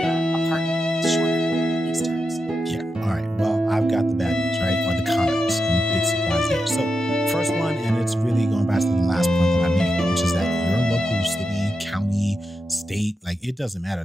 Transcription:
<<
  \new Staff \with { instrumentName = "Violin" } { \time 6/8 \key a \minor \tempo 4. = 46 e''2~ e''8 r8 | r4. e''4 f''16 d''16 | e''4 d''16 b'16 a'4. | r4. c''8. e''16 d''8 |
e''4. r4. | }
  \new Staff \with { instrumentName = "Nylon-string guitar" } { \time 6/8 \key a \minor e8 e'8 <b gis'>8 <b gis'>8 b8 <b gis'>8 | a,8 e'8 c'8 b8 c'8 e'8 | a,8 f'8 d'8 c'8 d'8 f'8 | a,8 c'8 <c' e'>8 f,8 a8 <a f'>8 |
<e, gis b>2. | }
>>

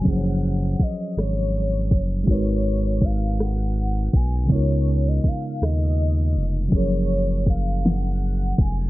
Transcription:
<<
  \new Staff \with { instrumentName = "Soft synth lead" } { \time 6/8 \key fis \major \tempo 4. = 54 fis''4 dis''8 cis''4 r8 | cis''4 eis''8 fis''4 gis''8 | cis''8. dis''16 eis''8 dis''4 r8 | cis''4 eis''8 fis''4 gis''8 | }
  \new Staff \with { instrumentName = "Tine electric piano" } { \time 6/8 \key fis \major <eis fis cis' gis' bis' cis''>2. | <gis dis' fis' ais' b'>2. | <cis gis b dis' eis' ais'>2. | <eis fis cis' gis' ais'>2. | }
  \new Staff \with { instrumentName = "Analog synth bass" } { \clef bass \time 6/8 \key fis \major fis,,4 gis,,8 gis,,4 fis,,8 | gis,,2~ gis,,8 b,,8 | cis,4 dis,8 dis,4 eis,,8 | fis,,2~ fis,,8 eis,,8 | }
  \new DrumStaff \with { instrumentName = "Drums" } \drummode { \time 6/8 <hh bd>4 <hh bd>8 <hh ss>4 <hh bd>8 | <hh bd>4 <hh bd>8 <hh ss>4 <hh bd>8 | <hh bd>4 <hh bd>8 <hh ss>4 hh8 | <hh bd>4 <hh bd>8 <hh sn>4 <hh bd>8 | }
>>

